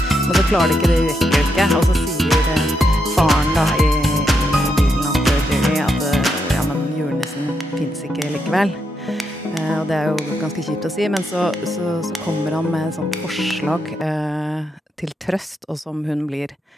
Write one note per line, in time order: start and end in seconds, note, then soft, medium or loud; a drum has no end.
0.00 0.58 C#3 medium
0.00 0.58 G#3 medium
0.00 0.56 B3 medium
0.00 2.77 E4 medium
0.10 0.27 C#2 loud
0.10 0.34 E6 loud
0.10 open hi-hat medium
0.10 shaker soft
0.23 closed hi-hat medium
0.23 shaker medium
0.35 0.52 B1 loud
0.35 0.46 E6 loud
0.35 kick loud
0.35 snare medium
0.35 clap loud
0.35 clap medium
0.35 closed hi-hat medium
0.35 shaker medium
0.47 closed hi-hat medium
0.47 shaker medium
0.59 0.76 E2 loud
0.59 2.79 E3 medium
0.59 1.09 G#3 medium
0.59 1.09 E4 medium
0.59 2.79 G#4 medium
0.59 2.79 B4 medium
0.59 1.09 B4 medium
0.59 2.03 B5 medium
0.59 open hi-hat medium
0.59 shaker soft
0.72 closed hi-hat medium
0.72 shaker medium
0.84 1.01 E2 loud
0.84 kick loud
0.84 closed hi-hat medium
0.84 shaker medium
0.96 closed hi-hat medium
0.96 shaker medium
1.09 open hi-hat medium
1.09 shaker medium
1.21 1.29 E2 loud
1.21 1.55 G#3 medium
1.21 1.55 E4 medium
1.21 1.55 B4 loud
1.21 closed hi-hat medium
1.21 shaker medium
1.33 1.50 F#2 loud
1.33 kick loud
1.33 snare loud
1.33 clap loud
1.33 clap medium
1.33 closed hi-hat medium
1.33 shaker medium
1.46 closed hi-hat medium
1.46 shaker medium
1.58 1.75 E2 medium
1.58 open hi-hat medium
1.58 shaker medium
1.70 2.38 G#3 medium
1.70 2.38 E4 medium
1.70 2.38 B4 loud
1.70 clap medium
1.70 closed hi-hat medium
1.70 shaker medium
1.82 kick loud
1.82 closed hi-hat medium
1.82 shaker medium
1.95 2.03 E2 loud
1.95 closed hi-hat medium
1.95 shaker medium
2.07 open hi-hat medium
2.07 shaker medium
2.19 2.28 E2 medium
2.19 closed hi-hat medium
2.19 shaker medium
2.32 2.82 B5 medium
2.32 kick loud
2.32 snare medium
2.32 clap loud
2.32 clap medium
2.32 closed hi-hat medium
2.32 shaker medium
2.44 closed hi-hat medium
2.44 shaker medium
2.56 2.73 D#2 medium
2.56 open hi-hat medium
2.56 shaker soft
2.69 closed hi-hat medium
2.69 shaker medium
2.81 2.98 G#1 loud
2.81 2.98 G#3 medium
2.81 4.76 G#3 medium
2.81 4.76 C4 medium
2.81 6.70 D#4 medium
2.81 2.98 D#4 medium
2.81 2.98 C5 medium
2.81 3.27 C6 medium
2.81 kick loud
2.81 closed hi-hat medium
2.81 shaker medium
2.93 closed hi-hat medium
2.93 shaker medium
3.05 3.14 G#3 medium
3.05 3.14 D#4 medium
3.05 3.14 G#4 medium
3.05 open hi-hat medium
3.05 shaker medium
3.18 3.26 G#1 loud
3.18 3.85 G#3 medium
3.18 3.86 D#4 medium
3.18 3.86 C5 medium
3.18 closed hi-hat medium
3.18 shaker medium
3.30 3.76 C6 loud
3.30 kick loud
3.30 snare loud
3.30 clap loud
3.30 clap medium
3.30 closed hi-hat medium
3.30 shaker medium
3.42 closed hi-hat medium
3.42 shaker medium
3.55 3.71 G#1 medium
3.55 open hi-hat medium
3.55 shaker soft
3.67 clap medium
3.67 closed hi-hat medium
3.67 shaker medium
3.79 4.55 C6 loud
3.79 kick loud
3.79 closed hi-hat medium
3.79 shaker medium
3.92 closed hi-hat medium
3.92 shaker medium
4.04 4.21 G#1 loud
4.04 open hi-hat medium
4.04 shaker medium
4.16 closed hi-hat medium
4.16 shaker medium
4.28 4.45 F#1 loud
4.28 kick loud
4.28 snare medium
4.28 clap loud
4.28 clap medium
4.28 closed hi-hat medium
4.28 shaker medium
4.41 closed hi-hat medium
4.41 shaker medium
4.53 4.70 F#1 medium
4.53 6.46 D#6 loud
4.53 open hi-hat medium
4.53 shaker soft
4.65 closed hi-hat medium
4.65 shaker medium
4.77 4.94 B1 loud
4.77 5.03 F#3 medium
4.77 6.72 F#3 medium
4.77 6.72 B3 medium
4.77 5.03 D#4 medium
4.77 5.03 B4 medium
4.77 kick loud
4.77 closed hi-hat medium
4.77 shaker medium
4.90 closed hi-hat medium
4.90 shaker medium
5.02 open hi-hat medium
5.02 shaker medium
5.14 5.23 B1 medium
5.14 5.48 F#3 medium
5.14 5.48 D#4 medium
5.14 5.49 B4 loud
5.14 closed hi-hat medium
5.14 shaker medium
5.27 5.44 B1 medium
5.27 kick loud
5.27 snare loud
5.27 clap loud
5.27 clap medium
5.27 closed hi-hat medium
5.27 shaker medium
5.39 closed hi-hat medium
5.39 shaker medium
5.51 5.68 C#2 loud
5.51 open hi-hat medium
5.51 shaker soft
5.64 6.31 F#3 medium
5.64 6.32 D#4 medium
5.64 6.32 B4 loud
5.64 clap medium
5.64 closed hi-hat medium
5.64 shaker medium
5.76 closed hi-hat medium
5.76 shaker medium
5.88 5.97 B1 medium
5.88 closed hi-hat medium
5.88 shaker medium
6.00 open hi-hat medium
6.00 shaker medium
6.13 6.21 B1 medium
6.13 closed hi-hat medium
6.13 shaker medium
6.25 snare medium
6.25 clap loud
6.25 clap medium
6.25 closed hi-hat medium
6.25 shaker medium
6.37 closed hi-hat medium
6.37 shaker medium
6.50 6.66 G#1 medium
6.50 open hi-hat medium
6.50 shaker soft
6.62 closed hi-hat medium
6.62 shaker medium
6.74 8.45 C#3 medium
6.74 7.00 E3 medium
6.74 8.45 G#3 medium
6.74 10.64 B3 medium
6.74 7.00 C#4 medium
6.74 8.45 E4 medium
6.74 7.00 B4 medium
7.11 7.37 E3 medium
7.11 7.37 C#4 medium
7.11 7.37 B4 medium
7.23 finger snap loud
7.48 7.65 E3 medium
7.48 7.65 C#4 medium
7.48 7.65 B4 loud
7.61 finger snap medium
7.72 7.98 E3 medium
7.72 7.98 C#4 medium
7.72 7.98 B4 loud
8.09 8.26 E3 medium
8.09 8.27 C#4 medium
8.09 8.27 B4 medium
8.22 finger snap loud
8.34 8.46 E3 medium
8.34 8.47 C#4 medium
8.34 8.47 C#5 loud
8.46 10.66 E2 medium
8.46 10.66 E3 medium
8.46 8.96 G#3 medium
8.46 8.96 E4 medium
8.46 10.66 G#4 medium
8.46 8.96 B4 loud
9.08 9.33 G#3 medium
9.08 9.33 E4 medium
9.08 9.34 B4 loud
9.20 finger snap loud
9.45 9.62 G#3 medium
9.45 9.62 E4 medium
9.45 9.62 F#4 medium
9.57 finger snap medium
9.69 9.95 G#3 medium
9.69 9.95 E4 medium
9.69 9.95 B4 loud
10.06 10.23 G#3 medium
10.06 10.23 E4 medium
10.06 10.23 B4 loud
10.18 finger snap loud
10.31 10.56 G#3 medium
10.31 10.56 E4 medium
10.31 10.57 B4 loud
10.68 12.63 G#2 medium
10.68 12.63 D#3 medium
10.68 10.93 G#3 medium
10.68 12.63 C4 medium
10.68 10.93 D#4 medium
10.68 12.63 G#4 medium
10.68 10.93 C5 medium
11.04 11.30 G#3 medium
11.04 11.30 D#4 medium
11.04 11.30 F#4 medium
11.17 finger snap loud
11.42 11.59 G#3 medium
11.42 11.59 D#4 medium
11.42 11.59 C5 loud
11.54 finger snap medium
11.66 11.92 G#3 medium
11.66 11.92 D#4 medium
11.66 11.92 C5 medium
12.03 12.20 G#3 medium
12.03 12.20 D#4 medium
12.03 12.20 C5 loud
12.15 finger snap loud
12.27 12.53 G#3 medium
12.27 12.53 D#4 medium
12.27 12.53 C5 medium
12.64 14.01 B2 medium
12.64 12.90 F#3 medium
12.64 14.01 F#3 medium
12.64 12.90 D#4 medium
12.64 14.01 D#4 medium
12.64 14.01 B4 medium
12.64 12.90 B4 medium
13.01 13.27 F#3 medium
13.01 13.27 D#4 medium
13.01 13.27 B4 loud
13.13 finger snap loud
13.38 13.55 F#3 medium
13.38 13.55 D#4 medium
13.38 13.55 B4 loud
13.51 finger snap medium
13.63 13.88 F#3 medium
13.63 13.88 D#4 medium
13.63 13.88 B4 loud